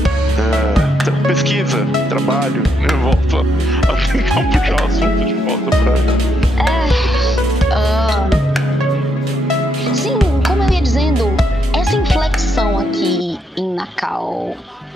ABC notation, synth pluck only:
X:1
M:4/4
L:1/8
Q:1/4=127
K:C#m
V:1 name="Synth pluck"
c2 e d2 c3 | e8 | e2 g f2 e3 | d4 c B c B |
c2 e d2 c3 | e8 | e2 g f2 e3 |]